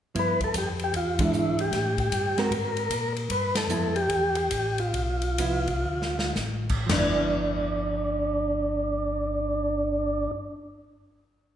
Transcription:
0.15 G2 F3 B3 E4, kick, ride
0.19 B4
0.41 A4, kick, ride
0.54 F2, kick, hi-hat pedal, ride
0.58 G4
0.79 ride
0.84 G4
0.93 E2 F4, kick, ride
1.19 E3 G#3 D4 E4, kick, ride
1.32 G#2, hi-hat pedal
1.59 G4, ride
1.72 A2, kick, snare, ride
1.98 G4, kick, ride
2.12 G2, kick, hi-hat pedal, ride
2.38 G#3 C4 F#4 A#4, snare, ride
2.51 G#2, kick, ride
2.77 ride
2.90 A#2, kick, hi-hat pedal, ride
3.16 ride
3.30 G2 B4, kick, ride
3.55 A4, snare, ride
3.67 F2 F3 B3 E4, hi-hat pedal
3.96 G4, ride
4.09 E2, kick, ride
4.35 G4, ride
4.50 A1, kick, hi-hat pedal, ride
4.78 F4, ride
4.93 B1, kick, ride
5.22 ride
5.38 C2 F3 B3 E4, kick, hi-hat pedal, ride
5.67 kick, ride
5.85 D2
6.02 snare
6.19 snare
6.35 A1, snare, hi-hat pedal
6.69 kick, crash
6.86 G1 F3, snare, floor tom, crash
6.93 B3 D4
6.98 E4

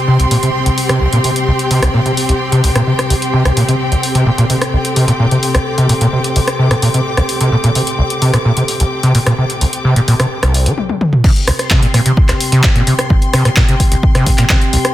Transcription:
Already playing: C3 C4 G4 G5 C6
0.08 C3
0.19 C2, closed hi-hat
0.31 A#2, open hi-hat
0.43 C3, closed hi-hat
0.66 C2, closed hi-hat
0.78 open hi-hat
0.89 C3, cross-stick, closed hi-hat
1.01 C2
1.13 A#2, closed hi-hat
1.24 C3, open hi-hat
1.36 closed hi-hat
1.48 C2
1.59 closed hi-hat
1.71 C3, open hi-hat
1.82 C2, cross-stick, closed hi-hat
1.94 A#2
2.06 C3, closed hi-hat
2.17 open hi-hat
2.29 C2, closed hi-hat
2.52 C3, closed hi-hat
2.64 C2, open hi-hat
2.75 A#2, cross-stick, closed hi-hat
2.87 C3
2.99 cross-stick, closed hi-hat
3.10 C2, open hi-hat
3.22 closed hi-hat
3.33 C3
3.45 C2, cross-stick, closed hi-hat
3.57 A#2, open hi-hat
3.68 C3, closed hi-hat
3.80 A4 C6
3.92 C2, closed hi-hat
4.03 open hi-hat
4.15 C3, closed hi-hat
4.26 A#2
4.38 A#2, closed hi-hat
4.50 C3, open hi-hat
4.62 cross-stick, closed hi-hat
4.73 C2
4.85 closed hi-hat
4.96 C3, open hi-hat
5.03 D6
5.08 A#2, closed hi-hat
5.20 A#2
5.31 C3, closed hi-hat
5.43 open hi-hat
5.55 C2, cross-stick, closed hi-hat
5.78 C3, closed hi-hat
5.89 A#2, open hi-hat
6.01 A#2, closed hi-hat
6.13 C3
6.24 closed hi-hat
6.36 C2, open hi-hat
6.48 cross-stick, closed hi-hat
6.59 C3
6.71 A#2, cross-stick, closed hi-hat
6.82 A#2, open hi-hat
6.94 C3, closed hi-hat
7.17 C2, cross-stick, closed hi-hat
7.29 open hi-hat
7.41 C3, closed hi-hat
7.52 A#2
7.64 A#2, closed hi-hat
7.75 C3, open hi-hat
7.87 closed hi-hat
7.99 C2
8.10 closed hi-hat
8.22 C3, open hi-hat
8.34 A#2, cross-stick, closed hi-hat
8.45 A#2
8.57 C3, closed hi-hat
8.68 open hi-hat
8.80 C2, closed hi-hat
9.03 C3, closed hi-hat
9.15 A#2, open hi-hat
9.27 A#2, cross-stick, closed hi-hat
9.38 C3
9.50 closed hi-hat
9.61 C2, open hi-hat
9.73 closed hi-hat
9.85 C3
9.96 A#2, closed hi-hat
10.08 A#2, open hi-hat
10.20 C3, cross-stick, closed hi-hat
10.43 C2, cross-stick, closed hi-hat
10.54 open hi-hat
10.66 F3, closed hi-hat
10.78 high tom
10.89 high tom
11.01 mid tom
11.13 mid tom
11.24 C3 C4 G4 G5, kick, crash
11.36 closed hi-hat
11.48 C2, cross-stick, open hi-hat
11.59 C6, cross-stick, closed hi-hat
11.70 C3, kick, clap
11.82 A#2, closed hi-hat
11.94 A#2, cross-stick, open hi-hat
12.06 C3, closed hi-hat
12.17 kick
12.29 C2, cross-stick, clap, closed hi-hat
12.41 open hi-hat
12.52 C3, closed hi-hat
12.63 A#2, kick, cross-stick, clap
12.75 A#2, closed hi-hat
12.87 C3, open hi-hat
12.99 cross-stick, closed hi-hat
13.10 C2, kick
13.22 closed hi-hat
13.33 C3, cross-stick, open hi-hat
13.45 A#2, cross-stick, closed hi-hat
13.56 A#2, kick, clap
13.68 C3, closed hi-hat
13.80 kick, open hi-hat
13.92 C2, closed hi-hat
14.03 kick
14.15 C3, cross-stick, closed hi-hat
14.26 A#2, kick, open hi-hat
14.38 A#2, clap, closed hi-hat
14.49 C3, kick, cross-stick, clap
14.61 closed hi-hat
14.73 C2, open hi-hat
14.85 cross-stick, closed hi-hat

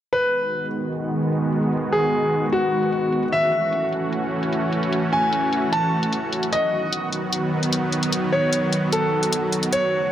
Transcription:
0.13 D#3 G#3 B3 F#4 B4
0.53 closed hi-hat
0.73 closed hi-hat
0.93 closed hi-hat
1.23 closed hi-hat
1.33 closed hi-hat
1.53 closed hi-hat
1.63 closed hi-hat
1.73 closed hi-hat
1.93 G#4
2.13 closed hi-hat
2.33 closed hi-hat
2.53 F#4, closed hi-hat
2.83 closed hi-hat
2.92 closed hi-hat
3.12 closed hi-hat
3.23 closed hi-hat
3.32 E3 A3 C#4 E5, closed hi-hat
3.73 closed hi-hat
3.93 closed hi-hat
4.13 closed hi-hat
4.43 closed hi-hat
4.53 closed hi-hat
4.73 closed hi-hat
4.83 closed hi-hat
4.93 closed hi-hat
5.13 G#5
5.33 closed hi-hat
5.53 closed hi-hat
5.72 A5, closed hi-hat
6.03 closed hi-hat
6.13 closed hi-hat
6.33 closed hi-hat
6.43 closed hi-hat
6.52 D#3 F#3 B3 D#5, closed hi-hat
6.93 closed hi-hat
7.13 closed hi-hat
7.33 closed hi-hat
7.63 closed hi-hat
7.73 closed hi-hat
7.92 closed hi-hat
8.03 closed hi-hat
8.12 closed hi-hat
8.32 C#5
8.53 closed hi-hat
8.73 closed hi-hat
8.93 A4, closed hi-hat
9.23 closed hi-hat
9.33 closed hi-hat
9.53 closed hi-hat
9.63 closed hi-hat
9.73 C#3 A3 F#4 C#5, closed hi-hat

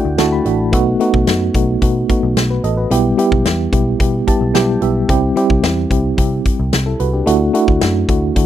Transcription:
Already playing: A3 D4 E4 F#4 D5 F#5 G5
0.05 D2
0.18 D2 A3 D4 E4 F#4 A5, snare, closed hi-hat
0.32 B5
0.45 A1 A3 D4 E4 F#4, closed hi-hat
0.72 B1 A3 B3 D#4 F#4, kick, closed hi-hat
1.00 A3 B3 D#4 F#4, closed hi-hat
1.14 B1, kick
1.27 F#2 A3 B3 D#4 F#4, snare, closed hi-hat
1.54 B1 A3 B3 D#4 F#4, kick, closed hi-hat
1.82 B2 A3 B3 D#4 F#4, kick, closed hi-hat
2.09 A3 B3 D#4 F#4, kick, closed hi-hat
2.23 B1
2.37 B1, snare, closed hi-hat
2.50 F#4 B4
2.64 A1 A4 D#5, closed hi-hat
2.77 F#4 B4
2.90 B1 G3 B3 E4 G4, closed hi-hat
3.18 G3 B3 E4 G4, closed hi-hat
3.32 B1, kick
3.45 E2 G3 B3 E4 G4, snare, closed hi-hat
3.72 B1 G3 B3 E4 G4, kick, closed hi-hat
3.99 B2 G3 B3 E4 G4, kick, closed hi-hat
4.27 G3 B3 E4 G4 A5, kick, closed hi-hat
4.41 B1
4.54 B1 G3 B3 E4 G4 G5, snare, closed hi-hat
4.81 B1 G3 B3 E4 G4 E5, closed hi-hat
5.09 C2 G3 C4 E4 G4, kick, closed hi-hat
5.36 G3 C4 E4 G4, closed hi-hat
5.50 C2, kick
5.63 E2 G3 C4 E4 G4, snare, closed hi-hat
5.90 C2 G3 C4 E4 G4, kick, closed hi-hat
6.17 C3 G3 C4 E4 G4, kick, closed hi-hat
6.45 kick, closed hi-hat
6.59 C2
6.73 C2, snare, closed hi-hat
6.86 E4 A4
7.00 C2 F#4 B4, closed hi-hat
7.13 D4 G4
7.26 D2 A3 D4 E4 F#4, closed hi-hat
7.54 A3 D4 E4 F#4, closed hi-hat
7.68 D2, kick
7.81 F#2 A3 D4 E4 F#4, snare, closed hi-hat
8.08 D2 A3 D4 E4 F#4, kick, closed hi-hat
8.36 D3 A3 D4 E4 F#4, kick, closed hi-hat

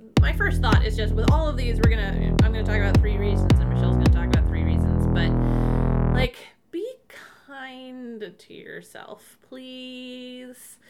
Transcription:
0.17 E1, kick
0.72 kick
1.28 kick
1.84 kick
2.39 F#1, kick
2.95 kick
3.50 B1, kick
4.06 kick
4.34 E1, kick

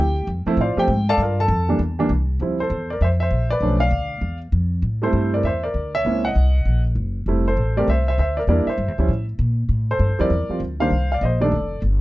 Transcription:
Already playing: D2 G4 G5
0.27 F2
0.46 F3 A3 C4 E4, muted upright bass stroke
0.57 A2 F5
0.61 F4 C5 D5
0.77 F3 A3 C4 G4 G5, muted upright bass stroke
0.88 G#2
1.09 A4 D5 F5 A5
1.18 G2
1.22 F4 A#4 D5 F5
1.40 A4 A5
1.48 F2
1.69 E3 G3 A#3 D4
1.79 E2
1.99 E3 G3 A#3 D4
2.09 C2
2.40 D2 F3 G3 C4 E4
2.60 A4 C5
2.70 E2
2.90 A#4 D5
3.01 F2 C5 E5
3.20 C5 E5
3.31 A#1
3.50 B4 D5
3.61 B1 F3 A3 C#4 D4
3.80 D5 F5
3.91 D2
4.21 E2
4.52 F2
4.82 A2
5.02 G3 A3 C4 E4 A4 C5
5.13 G2
5.34 A#4 D5
5.43 E2 C5 E5
5.63 A#4 D5
5.74 D2
5.95 C#5 E5
6.05 C#2 A#3 C4 C#4 E4
6.25 D#5 F#5
6.35 C2
6.65 A#1
6.95 F#1
7.26 F1 G3 A3 C4 E4
7.48 A4 C5
7.57 A1
7.77 G3 A3 C4 G4 A#4 D5
7.87 C2 C5 E5
8.08 C5 E5
8.18 D2 C5 E5
8.37 A#4 D5
8.47 E2 G3 A#3 D4 E4 A#4 D5
8.66 C5 E5, muted upright bass stroke
8.78 G2
8.88 E2
8.98 D2 F3 G3 C#4 E4
9.08 A2
9.39 A#2
9.69 A2
9.91 A4 C5
9.99 G2
10.09 F2
10.19 D2 F3 G3 C4 E4 A#4 D5
10.30 E2
10.49 F3 G3 C4 F4, muted upright bass stroke
10.60 D2
10.80 D#3 G3 A#3 D4 C5 F5
10.90 C2
11.12 D5 F5
11.21 A#1 C5 D#5
11.41 D#3 G3 A3 D4 A4 D5
11.52 F1
11.82 G1

